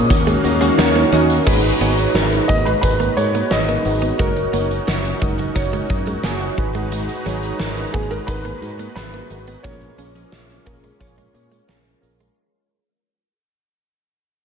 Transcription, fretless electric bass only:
Already playing: A#2
0.10 D#2
0.44 D#2
0.78 D#2
1.12 D#2
1.47 G#1
1.80 G#1
2.14 G#1
2.49 G#1
2.83 G#1
3.17 G#2
3.51 G#1
3.85 G#1
4.19 F#1
4.53 F#1
4.87 F#1
5.22 F#1
5.56 F#1
5.90 F#2
6.24 F#1
6.58 G#1
7.26 G#1
7.60 G#1
7.94 G#1
8.28 G#1
8.62 G#2
8.96 G#1
9.30 G#1
9.64 A#1
9.98 A#1
10.32 A#1
10.67 A#1
11.00 A#1
11.35 A#2
11.69 A#1
12.03 A#1

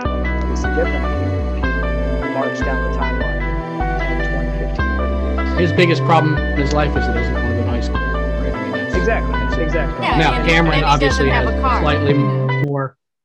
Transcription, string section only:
0.05 B2 D3 F#4
1.63 C3 A4
3.21 E3 G4
4.79 D3 C4 E4
6.37 B3 F#4
7.95 B2 C3 A4
9.53 E3 G4
11.10 D3 C4 E4

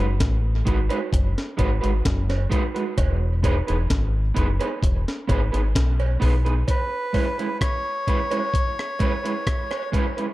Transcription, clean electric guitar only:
0.65 G#3 D#4 F#4 B4
0.89 G#3 D#4 F#4 B4
1.57 G#3 D#4 F#4 B4
1.81 G#3 D#4 F#4 B4
2.50 G#3 D#4 F#4 B4
2.74 G#3 D#4 F#4 B4
3.43 B3 D#4 G#4 B4
3.67 B3 D#4 G#4 B4
4.34 B3 D#4 G#4 B4
4.60 B3 D#4 G#4 B4
5.27 B3 D#4 G#4 B4
5.52 B3 D#4 G#4 B4
6.20 B3 D#4 G#4 B4
6.45 B3 D#4 G#4 B4
7.13 G#3 C#4 E4 B4
7.38 G#3 C#4 E4 B4
8.07 G#3 C#4 E4 B4
8.31 G#3 C#4 E4 B4
9.00 G#3 C#4 E4 B4
9.24 G#3 C#4 E4 B4
9.92 G#3 C#4 E4 B4
10.17 G#3 C#4 E4 B4

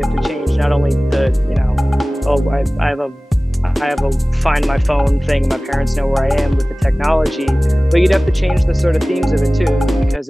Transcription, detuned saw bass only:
Already playing: D#1
0.47 C#2
1.34 G1
1.56 C#2
2.22 G#1
3.31 F1
3.98 D#1
4.85 G#1
5.07 F1
5.73 D#1
6.82 D#1
7.48 C#2
8.35 G1
8.57 C#2
9.23 G#1

